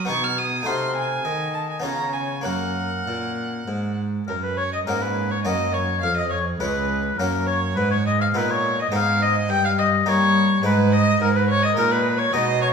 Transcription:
Already playing: F#3 A#4
0.05 B3 D#4 G#4 C#6
0.10 B2
0.24 F6
0.38 D#6
0.63 A3 D#4 F#4 C6
0.67 C3 F5
0.96 G#5
1.24 D#3 D#5
1.54 A5
1.70 G#5
1.80 B3 C#4 F4 C#5 A#5
1.84 C#3
2.13 G#5
2.41 F#2 A#3 C#4 F#4 A#4 F#5
2.46 F#2
3.07 A#2
3.68 G#2
4.27 F#2 A#4
4.43 B4
4.57 C#5
4.73 D#5
4.86 G#2 A#3 C#4 F#4 A#4
5.02 B4
5.30 C#5
5.44 F#2 A#3 C#4 F#4 D#5
5.73 C#5
6.01 F2 F5
6.17 D#5
6.30 C#5
6.59 C#2 G#3 C#4 G#4 B4
7.18 F#2 A#3 C#4 F#4 A#4
7.47 C#5
7.76 G#2 B4
7.91 C#5
8.06 D#5
8.20 F5
8.34 A#2 G#3 B3 D#4 B4
8.51 C#5
8.79 D#5
8.92 G#2 G#3 B3 D#4 F5
9.22 D#5
9.49 G2 G5
9.65 F5
9.78 D#5
10.06 G3 A#3 D#4 C#5
10.63 G#2 G#3 D#4 B4
10.92 D#5
11.20 G#2 A#4
11.35 B4
11.49 C#5
11.62 D#5
11.76 A#2 G#3 D#4 A#4
11.91 B4
12.18 C#5
12.33 B2 G#3 D#4 D#5
12.62 C#5

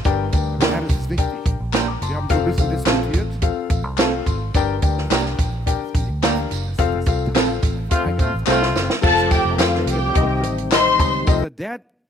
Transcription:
0.04 G1 G2 D4 G4 A#4 G5, kick, closed hi-hat, tambourine
0.32 D2 D4 G4 A#4 G5, kick, closed hi-hat, tambourine
0.61 A#3 D4 G4 A#4 G5, snare, clap, closed hi-hat, tambourine
0.89 C2, kick, closed hi-hat, tambourine
1.18 D4 G4 A#4 G5, kick, closed hi-hat, tambourine
1.46 A#1, kick, closed hi-hat
1.60 A#1
1.73 A#3 D4 G4 A#4 A5 C6, snare, clap, closed hi-hat, tambourine
1.88 A#5 D6
2.02 F#1 A5 C6, closed hi-hat, tambourine
2.17 G5 A#5
2.29 F1 C4 F4 A4 F5, kick, closed hi-hat, tambourine
2.57 C2 C4 F4 A4 F5, kick, closed hi-hat, tambourine
2.85 A#1 A3 C4 F4 A4 F5, snare, clap, closed hi-hat, tambourine
3.13 A1, kick, closed hi-hat, tambourine
3.42 C4 F4 A4 F5, kick, closed hi-hat, tambourine
3.70 A1 F5, kick, closed hi-hat, tambourine
3.84 C2
3.98 A3 C4 F4 A4 F5 A5, snare, clap, closed hi-hat, tambourine
4.26 G#1 C6, kick, closed hi-hat, tambourine
4.54 G1 G2 D4 G4 A#4 G5, kick, closed hi-hat, tambourine
4.82 D2 D4 G4 A#4 G5, kick, closed hi-hat, tambourine
4.98 snare
5.10 C2 A#3 D4 G4 A#4 G5, snare, clap, closed hi-hat, tambourine
5.26 snare
5.39 A#1, kick, closed hi-hat, tambourine
5.66 D4 G4 A#4 G5, kick, closed hi-hat, tambourine
5.95 A#1, kick, closed hi-hat, tambourine
6.09 D2
6.23 A#3 D4 G4 A#4 F5, snare, clap, closed hi-hat, tambourine
6.51 F#1, closed hi-hat, tambourine
6.78 F1 C4 F4 A4 F5, kick, closed hi-hat, tambourine
7.06 C2 C4 F4 A4 F5, kick, closed hi-hat, tambourine
7.35 A#1 A3 C4 F4 A4 F5, snare, clap, closed hi-hat, tambourine
7.63 A1, kick, closed hi-hat, tambourine
7.90 A3 C4 F4 A4 F5, kick, closed hi-hat, tambourine
8.06 F2
8.19 A2 A3 C4 F4, kick, closed hi-hat, tambourine
8.34 A1
8.46 C2 A3 C4 F4 A4 F5, snare, clap, tambourine
8.63 snare
8.75 F#1, snare, tambourine
8.90 snare
9.01 F1 F3 A3 C4 F4 A4 F5 A5, kick, crash, tambourine
9.31 G4 G5, kick, closed hi-hat, tambourine
9.45 F1
9.58 F2 C4 F4 A4 F5, snare, clap, closed hi-hat, tambourine
9.75 snare
9.86 C2 G4 G5, closed hi-hat, tambourine
10.14 C2 C3 D#3 G3 C4 D#4 G4 D#5, kick, closed hi-hat
10.43 A1, closed hi-hat, tambourine
10.58 closed hi-hat
10.71 C4 D#4 G4 C5 D#5 C6, snare, clap, closed hi-hat, tambourine
10.99 C#2, kick, closed hi-hat, tambourine
11.25 C2 C3 F3 A3 C4 D#4 F4 A4 D#5, kick, closed hi-hat, tambourine

